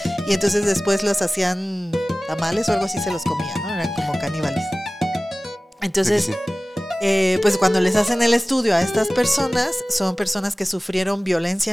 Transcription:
steel-string acoustic guitar
0.05 F5
0.18 D#5
0.34 E5
0.47 G#5
0.63 E5
0.76 D#5
1.93 B4
2.09 C5
2.22 C#5
2.38 D#5
2.52 E5
2.68 F5
2.81 F#5
2.97 G#5
3.10 A#5
3.26 B5
3.39 G#5
3.55 A#5
3.69 A5
3.84 G#5
3.97 F#5
4.14 E5
4.27 D#5
4.43 E5
4.56 F#5
4.72 G5
4.86 G#5
5.01 F#5
5.15 E5
5.31 C#5
5.44 B4
6.18 B4
6.32 C#5
6.47 B4
6.77 D#5
6.90 E5
7.36 A4
7.49 B4
7.65 A4
7.94 C#5
8.07 D#5
8.81 G4
8.94 G#4
9.10 B4
9.23 C#5
9.39 A#4
9.53 B4

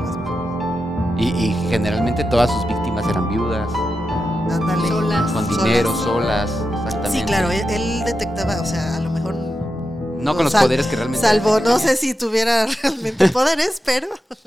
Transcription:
grand piano
Already playing: F1 F2 D6
0.26 F3 C4 A4 C6
0.60 F3 C4 A4 A5
0.97 F1 F2
1.31 F3 C4 A4
1.64 F3 C4 A4
1.97 D1 D2 F5
2.35 F3 D4 A4
2.49 B5
2.69 F3 D4 A4 A5
3.03 D1 D2 D6
3.38 F3 D4 A4 C6
3.74 F3 D4 A4 B5
4.09 A0 A1 A5
4.45 E3 C4 A4
4.61 D6
4.79 E3 C4 A4 C6
5.14 A0 A1 E6
5.49 E3 C4 A4 D6
5.85 E3 C4 A4 C6
6.02 C5
6.22 D1 D2 D5
6.59 F3 D4 A4
6.73 G5
6.92 F3 D4 A4 F5
7.27 D1 D2 A5
7.63 F3 D4 A4 G5
8.01 F3 D4 A4 F5
8.40 E1 E2 E5
8.82 E3 B3 G#4
9.23 E3 B3 G#4
9.61 E1 E2
10.00 E3 B3 G#4
10.40 E3 B3 G#4
10.77 A1 C5
11.15 C4 A4 D5
11.33 F5
11.52 E3 C4 A4 E5
11.69 G5

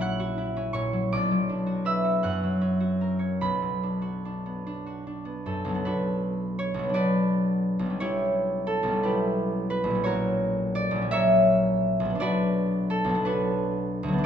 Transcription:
harp
Already playing: A#1 F#3 C#4 F#4 A#5 A#6
0.00 E4 F#5 F#6
0.20 F#4
0.38 E4
0.57 C#4
0.73 A#2 C#5 C#6
0.93 F#3
1.12 B1 D5 D6
1.31 F#3
1.49 D4
1.66 F#4
1.85 B4 E5 E6
2.04 F#4
2.23 F#2 F#5 F#6
2.44 F#3
2.61 C#4
2.80 F#4
3.01 A#4
3.19 C#5
3.41 B1 B4 B5
3.62 F#3
3.83 D4
4.02 F#4
4.25 D4
4.46 B3
4.67 D4
4.86 F#4
5.07 D4
5.25 B3
5.46 F#2 A4
5.65 B1 F#3
5.75 B3
5.85 D4 F#4 B4
6.59 C#5
6.74 B1
6.79 F#3
6.83 B3
6.89 D4
6.94 F#4 B4 D5
7.79 B1
7.86 G3 C#4
8.00 E4 G4 C#5
8.67 A4
8.83 B1
8.88 G3
8.93 C#4
9.03 E4 G4 B4
9.70 B4
9.84 A#1
9.90 F#3
9.95 C#4
10.04 F#4 A#4 C#5
10.75 D5
10.91 A#1
10.96 F#3
11.01 C#4
11.11 A#4 C#5 E5
12.00 B1
12.05 F#3
12.10 B3
12.15 D4
12.20 F#4 B4 D5
12.90 A4
13.04 B1
13.09 F#3
13.15 B3
13.25 D4 F#4 B4
14.03 D2
14.08 F#3
14.13 B3
14.18 D4

